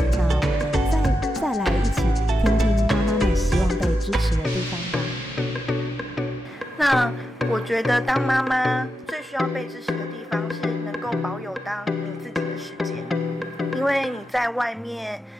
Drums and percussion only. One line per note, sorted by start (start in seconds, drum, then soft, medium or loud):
0.12 high bongo medium
0.12 shaker medium
0.30 high bongo medium
0.30 shaker medium
0.43 kick medium
0.43 clap medium
0.43 high bongo medium
0.43 low conga medium
0.43 shaker medium
0.60 cross-stick medium
0.60 low bongo medium
0.60 shaker medium
0.73 kick medium
0.73 shaker medium
0.91 shaker medium
1.04 kick loud
1.04 cross-stick medium
1.04 low bongo medium
1.04 low conga medium
1.04 shaker medium
1.23 shaker medium
1.35 high bongo medium
1.35 shaker medium
1.53 shaker soft
1.66 cross-stick medium
1.66 clap medium
1.66 low bongo medium
1.84 shaker medium
1.97 kick loud
1.97 low conga medium
1.97 shaker medium
2.16 shaker medium
2.28 shaker soft
2.46 cross-stick loud
2.46 low bongo medium
2.46 shaker medium
2.59 high bongo medium
2.59 shaker medium
2.78 high bongo medium
2.78 shaker medium
2.90 kick medium
2.90 cross-stick medium
2.90 clap medium
2.90 high bongo medium
2.90 low conga medium
2.90 shaker medium
3.07 low bongo medium
3.07 shaker medium
3.21 kick medium
3.21 shaker medium
3.39 shaker medium
3.52 kick loud
3.52 cross-stick medium
3.52 open hi-hat medium
3.52 low bongo medium
3.52 low conga medium
3.52 shaker medium
3.70 shaker medium
3.82 kick loud
3.82 cross-stick medium
3.82 high bongo medium
3.82 shaker medium
4.01 shaker soft
4.13 cross-stick medium
4.13 clap medium
4.13 low bongo medium
4.13 shaker medium
4.32 shaker medium
4.94 cross-stick loud
5.56 cross-stick medium
5.99 cross-stick medium
6.61 cross-stick medium
7.41 cross-stick loud
7.85 cross-stick medium
8.47 cross-stick medium
9.09 cross-stick medium
9.88 cross-stick loud
10.50 cross-stick medium
10.94 cross-stick medium
11.56 cross-stick medium
12.36 cross-stick loud
12.80 cross-stick medium
13.42 cross-stick medium
13.73 cross-stick medium
14.04 cross-stick medium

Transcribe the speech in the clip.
那我们再再来来一起听听妈妈们希望被支持的地方吧。那。我觉得当妈妈最需要被支持的地方是能够保有当你自己的时间，因为你在外面，